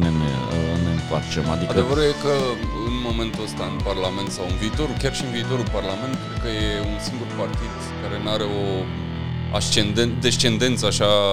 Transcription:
<<
  \new Staff \with { instrumentName = "Lead electric guitar" } { \time 4/4 \key e \minor \tempo 4 = 128 b'4 d''4 fis''4 e''4 | d''4 d''8 c''4 r4. | b'4 dis''4 fis''8 fis''4~ fis''16 dis''16 | e''2. r4 |
r1 | r1 | }
  \new Staff \with { instrumentName = "Distorted electric guitar" } { \clef bass \time 4/4 \key e \minor <e, b, e>2 <e, b, e>2 | <d a d'>2 <d a d'>2 | <b, fis b>2 <b, fis b>2 | <a, e a>2 <a, e a>2 |
<e, b, e>1~ | <e, b, e>1 | }
  \new Staff \with { instrumentName = "Clean electric guitar" } { \clef bass \time 4/4 \key e \minor <e, b, e>8 <e, b,>8 <e, b,>8 <e, b,>8 <e, b,>8 <e, b,>8 <e, b,>8 <e, b, e>8 | <d a c'>8 <d a>8 <d a>8 <d a>8 <d a>8 <d a>8 <d a>8 <d a c'>8 | <b, fis b>8 <b, fis>8 <b, fis>8 <b, fis>8 <b, fis>8 <b, fis>8 <b, fis>8 <b, fis b>8 | <a, e b>8 <a, e>8 <a, e>8 <a, e>8 <a, e>8 <a, e>8 <a, e>8 <a, e b>8 |
<e, b, e g d' e'>1~ | <e, b, e g d' e'>1 | }
  \new DrumStaff \with { instrumentName = "Drums" } \drummode { \time 4/4 hho8 hho8 hho8 hho8 hho8 hho8 hho8 hho8 | <hho bd>8 hho8 <hho sn>8 <hho bd>8 <hho bd>8 <hho bd>8 <hho sn>8 hho8 | <hho bd>8 hho8 <hho sn>8 <hho bd>8 <hho bd>8 <hho bd>8 <hho sn>8 hho8 | <hho bd>8 hho8 <hho sn>8 <hho bd>8 <hho bd>8 <hho bd>8 <hho sn>8 hho8 |
<cymc bd>4 r4 r4 r4 | r4 r4 r4 r4 | }
>>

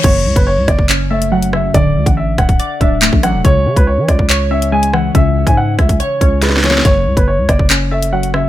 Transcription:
<<
  \new Staff \with { instrumentName = "Grand piano" } { \time 4/4 \key fis \minor \tempo 4 = 141 cis''8. b'16 cis''8 d''8 r8 e''8 fis''8 e''8 | d''8. fis''16 e''8 fis''4 e''4 fis''8 | cis''8. b'16 cis''8 d''8 r8 e''8 gis''8 fis''8 | e''8. gis''16 fis''8 e''8 cis''8 cis''8 b'8 cis''8 |
cis''8. b'16 cis''8 d''8 r8 e''8 fis''8 e''8 | }
  \new Staff \with { instrumentName = "Synth keys" } { \clef bass \time 4/4 \key fis \minor fis,2 cis'8 a8 fis8 cis8 | d2 d''8 d'8 a8 fis8 | cis2 cis''8 cis'8 gis8 e8 | cis2 cis''8 cis'8 gis8 e8 |
fis,2 cis'8 a8 fis8 cis8 | }
  \new Staff \with { instrumentName = "808-style bass" } { \clef bass \time 4/4 \key fis \minor fis,,8 cis,16 fis,,8 cis,16 fis,,2~ fis,,8 | d,,8 d,16 a,,8. d,,8 r8 d,,8. a,,8 e,,16 | cis,8 cis16 cis,8 e16 cis,2~ cis,8 | cis,8. gis,8. cis,8 r8 cis,4. |
fis,,8 cis,16 fis,,8 cis,16 fis,,2~ fis,,8 | }
  \new DrumStaff \with { instrumentName = "Drums" } \drummode { \time 4/4 <cymc hh bd>8. <hh bd>16 r8 <hh bd ss>16 bd16 <hc hh>8. hh16 r16 hh16 ss8 | <hh bd>8. <hh bd>16 r8 <hh bd ss>16 <hh bd>16 hh8 <hh bd>8 <hc hh>16 bd16 <hh ss>8 | <hh bd>8. <hh bd>16 r8 <hh bd ss>16 bd16 <hc hh>8. hh16 r16 hh16 ss8 | <hh bd>8. <hh bd>16 r8 <hh bd ss>16 <hh bd>16 hh8 <hh bd>8 \tuplet 3/2 { <hh sn>16 sn16 sn16 <hh sn>16 sn16 sn16 } |
<hh bd>8. <hh bd>16 r8 <hh bd ss>16 bd16 <hc hh>8. hh16 r16 hh16 ss8 | }
>>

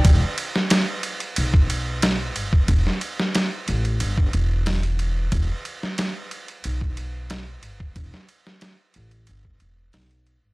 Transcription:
<<
  \new Staff \with { instrumentName = "Upright bass" } { \clef bass \time 4/4 \key e \minor \tempo 4 = 91 e,,16 r4. r16 b,,4. g,,16 r16 | e,,16 r4 r16 a,,8 g,,8 e,,4. | e,,16 r4. r16 b,,4. g,,16 r16 | e,,16 r4 r16 a,,8 g,,8 e,,8 b,,8. g,,16 | }
  \new DrumStaff \with { instrumentName = "Drums" } \drummode { \time 4/4 <bd cymr>8 cymr16 sn16 <cymr sn>8 cymr16 cymr16 cymr16 bd16 cymr8 <cymr sn>8 cymr16 bd16 | <bd cymr>16 sn16 cymr16 sn16 <cymr sn>8 cymr16 cymr16 cymr16 bd16 cymr8 <hho sn>16 cymr16 cymr8 | <bd cymr>8 cymr16 sn16 <cymr sn>8 cymr16 cymr16 cymr16 bd16 cymr8 <cymr sn>8 cymr16 bd16 | <bd cymr>16 sn16 cymr16 sn16 <cymr sn>8 cymr16 cymr16 cymr16 bd16 cymr8 <hho sn>16 cymr16 cymr8 | }
>>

